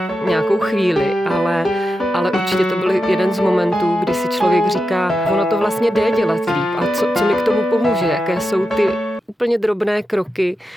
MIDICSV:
0, 0, Header, 1, 2, 480
1, 0, Start_track
1, 0, Key_signature, 3, "major"
1, 0, Tempo, 344234
1, 1574, Time_signature, 4, 2, 24, 8
1, 12817, End_track
2, 0, Start_track
2, 0, Title_t, "Grand piano"
2, 0, Program_c, 0, 0
2, 120, Note_on_c, 0, 57, 59
2, 124, Note_on_c, 0, 69, 69
2, 131, Note_on_c, 0, 73, 63
2, 322, Note_off_c, 0, 57, 0
2, 324, Note_off_c, 0, 69, 0
2, 329, Note_off_c, 0, 73, 0
2, 371, Note_on_c, 0, 57, 79
2, 376, Note_on_c, 0, 69, 77
2, 381, Note_on_c, 0, 73, 80
2, 766, Note_off_c, 0, 57, 0
2, 769, Note_off_c, 0, 69, 0
2, 771, Note_off_c, 0, 73, 0
2, 850, Note_on_c, 0, 57, 74
2, 851, Note_on_c, 0, 69, 67
2, 858, Note_on_c, 0, 73, 69
2, 1246, Note_off_c, 0, 57, 0
2, 1246, Note_off_c, 0, 69, 0
2, 1250, Note_off_c, 0, 73, 0
2, 1337, Note_on_c, 0, 67, 91
2, 1338, Note_on_c, 0, 55, 81
2, 1340, Note_on_c, 0, 79, 89
2, 1730, Note_off_c, 0, 55, 0
2, 1730, Note_off_c, 0, 67, 0
2, 1731, Note_off_c, 0, 79, 0
2, 1815, Note_on_c, 0, 59, 69
2, 1817, Note_on_c, 0, 71, 73
2, 1822, Note_on_c, 0, 74, 73
2, 2209, Note_off_c, 0, 59, 0
2, 2210, Note_off_c, 0, 71, 0
2, 2213, Note_off_c, 0, 74, 0
2, 2294, Note_on_c, 0, 55, 81
2, 2303, Note_on_c, 0, 67, 88
2, 2304, Note_on_c, 0, 79, 88
2, 2689, Note_off_c, 0, 55, 0
2, 2694, Note_off_c, 0, 67, 0
2, 2694, Note_off_c, 0, 79, 0
2, 2786, Note_on_c, 0, 59, 69
2, 2789, Note_on_c, 0, 71, 77
2, 2791, Note_on_c, 0, 74, 68
2, 3176, Note_off_c, 0, 59, 0
2, 3178, Note_off_c, 0, 71, 0
2, 3179, Note_off_c, 0, 74, 0
2, 3252, Note_on_c, 0, 54, 86
2, 3260, Note_on_c, 0, 66, 83
2, 3265, Note_on_c, 0, 78, 85
2, 3451, Note_off_c, 0, 54, 0
2, 3455, Note_off_c, 0, 66, 0
2, 3459, Note_off_c, 0, 78, 0
2, 3509, Note_on_c, 0, 54, 88
2, 3514, Note_on_c, 0, 66, 83
2, 3514, Note_on_c, 0, 78, 74
2, 3898, Note_off_c, 0, 54, 0
2, 3901, Note_off_c, 0, 66, 0
2, 3901, Note_off_c, 0, 78, 0
2, 3982, Note_on_c, 0, 57, 65
2, 3985, Note_on_c, 0, 69, 60
2, 3989, Note_on_c, 0, 74, 65
2, 4177, Note_off_c, 0, 57, 0
2, 4179, Note_off_c, 0, 69, 0
2, 4181, Note_off_c, 0, 74, 0
2, 4216, Note_on_c, 0, 57, 78
2, 4223, Note_on_c, 0, 69, 74
2, 4229, Note_on_c, 0, 74, 76
2, 4611, Note_off_c, 0, 57, 0
2, 4615, Note_off_c, 0, 69, 0
2, 4618, Note_off_c, 0, 74, 0
2, 4711, Note_on_c, 0, 57, 64
2, 4711, Note_on_c, 0, 69, 71
2, 4716, Note_on_c, 0, 74, 69
2, 5099, Note_off_c, 0, 69, 0
2, 5100, Note_off_c, 0, 57, 0
2, 5103, Note_off_c, 0, 74, 0
2, 5182, Note_on_c, 0, 56, 87
2, 5193, Note_on_c, 0, 68, 84
2, 5196, Note_on_c, 0, 80, 76
2, 5574, Note_off_c, 0, 56, 0
2, 5581, Note_off_c, 0, 68, 0
2, 5582, Note_off_c, 0, 80, 0
2, 5674, Note_on_c, 0, 59, 77
2, 5679, Note_on_c, 0, 71, 82
2, 5680, Note_on_c, 0, 76, 78
2, 6062, Note_off_c, 0, 59, 0
2, 6064, Note_off_c, 0, 71, 0
2, 6065, Note_off_c, 0, 76, 0
2, 6135, Note_on_c, 0, 56, 85
2, 6142, Note_on_c, 0, 68, 85
2, 6149, Note_on_c, 0, 80, 90
2, 6530, Note_off_c, 0, 56, 0
2, 6534, Note_off_c, 0, 68, 0
2, 6539, Note_off_c, 0, 80, 0
2, 6620, Note_on_c, 0, 59, 68
2, 6623, Note_on_c, 0, 71, 72
2, 6630, Note_on_c, 0, 76, 70
2, 7013, Note_off_c, 0, 59, 0
2, 7015, Note_off_c, 0, 71, 0
2, 7019, Note_off_c, 0, 76, 0
2, 7103, Note_on_c, 0, 64, 82
2, 7104, Note_on_c, 0, 52, 88
2, 7110, Note_on_c, 0, 76, 85
2, 7298, Note_off_c, 0, 52, 0
2, 7298, Note_off_c, 0, 64, 0
2, 7302, Note_off_c, 0, 76, 0
2, 7335, Note_on_c, 0, 52, 83
2, 7339, Note_on_c, 0, 64, 80
2, 7349, Note_on_c, 0, 76, 84
2, 7730, Note_off_c, 0, 52, 0
2, 7732, Note_off_c, 0, 64, 0
2, 7738, Note_off_c, 0, 76, 0
2, 7821, Note_on_c, 0, 57, 68
2, 7822, Note_on_c, 0, 69, 64
2, 7824, Note_on_c, 0, 73, 65
2, 8214, Note_off_c, 0, 57, 0
2, 8214, Note_off_c, 0, 69, 0
2, 8215, Note_off_c, 0, 73, 0
2, 8294, Note_on_c, 0, 57, 74
2, 8302, Note_on_c, 0, 69, 78
2, 8304, Note_on_c, 0, 73, 76
2, 8493, Note_off_c, 0, 57, 0
2, 8497, Note_off_c, 0, 69, 0
2, 8498, Note_off_c, 0, 73, 0
2, 8539, Note_on_c, 0, 69, 72
2, 8540, Note_on_c, 0, 57, 66
2, 8548, Note_on_c, 0, 73, 71
2, 8932, Note_off_c, 0, 69, 0
2, 8933, Note_off_c, 0, 57, 0
2, 8937, Note_off_c, 0, 73, 0
2, 9023, Note_on_c, 0, 53, 85
2, 9029, Note_on_c, 0, 65, 89
2, 9031, Note_on_c, 0, 77, 89
2, 9414, Note_off_c, 0, 53, 0
2, 9418, Note_off_c, 0, 65, 0
2, 9419, Note_off_c, 0, 77, 0
2, 9495, Note_on_c, 0, 59, 76
2, 9501, Note_on_c, 0, 71, 80
2, 9504, Note_on_c, 0, 74, 79
2, 9693, Note_off_c, 0, 59, 0
2, 9696, Note_off_c, 0, 71, 0
2, 9698, Note_off_c, 0, 74, 0
2, 9728, Note_on_c, 0, 59, 66
2, 9728, Note_on_c, 0, 71, 67
2, 9736, Note_on_c, 0, 74, 71
2, 9928, Note_off_c, 0, 59, 0
2, 9929, Note_off_c, 0, 71, 0
2, 9933, Note_off_c, 0, 74, 0
2, 9977, Note_on_c, 0, 53, 85
2, 9979, Note_on_c, 0, 65, 91
2, 9985, Note_on_c, 0, 77, 96
2, 10174, Note_off_c, 0, 53, 0
2, 10175, Note_off_c, 0, 65, 0
2, 10179, Note_off_c, 0, 77, 0
2, 10215, Note_on_c, 0, 71, 80
2, 10216, Note_on_c, 0, 59, 71
2, 10221, Note_on_c, 0, 74, 77
2, 10412, Note_off_c, 0, 71, 0
2, 10413, Note_off_c, 0, 59, 0
2, 10416, Note_off_c, 0, 74, 0
2, 10458, Note_on_c, 0, 59, 73
2, 10459, Note_on_c, 0, 71, 72
2, 10465, Note_on_c, 0, 74, 74
2, 10851, Note_off_c, 0, 59, 0
2, 10851, Note_off_c, 0, 71, 0
2, 10855, Note_off_c, 0, 74, 0
2, 10934, Note_on_c, 0, 52, 84
2, 10939, Note_on_c, 0, 64, 94
2, 10947, Note_on_c, 0, 76, 85
2, 11132, Note_off_c, 0, 52, 0
2, 11134, Note_off_c, 0, 64, 0
2, 11139, Note_off_c, 0, 76, 0
2, 11174, Note_on_c, 0, 52, 84
2, 11180, Note_on_c, 0, 64, 81
2, 11185, Note_on_c, 0, 76, 83
2, 11568, Note_off_c, 0, 52, 0
2, 11571, Note_off_c, 0, 64, 0
2, 11574, Note_off_c, 0, 76, 0
2, 11656, Note_on_c, 0, 57, 67
2, 11657, Note_on_c, 0, 69, 66
2, 11668, Note_on_c, 0, 73, 71
2, 12049, Note_off_c, 0, 57, 0
2, 12049, Note_off_c, 0, 69, 0
2, 12056, Note_off_c, 0, 73, 0
2, 12136, Note_on_c, 0, 57, 71
2, 12143, Note_on_c, 0, 69, 86
2, 12144, Note_on_c, 0, 73, 82
2, 12332, Note_off_c, 0, 57, 0
2, 12336, Note_off_c, 0, 69, 0
2, 12337, Note_off_c, 0, 73, 0
2, 12375, Note_on_c, 0, 57, 73
2, 12375, Note_on_c, 0, 69, 76
2, 12383, Note_on_c, 0, 73, 73
2, 12768, Note_off_c, 0, 57, 0
2, 12768, Note_off_c, 0, 69, 0
2, 12773, Note_off_c, 0, 73, 0
2, 12817, End_track
0, 0, End_of_file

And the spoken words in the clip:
nějakou chvíli, ale, ale určitě to byl jeden z momentů, kdy si člověk říká, ono to vlastně jde dělat líp a co, co mi k tomu pomůže, jaké jsou ty úplně drobné kroky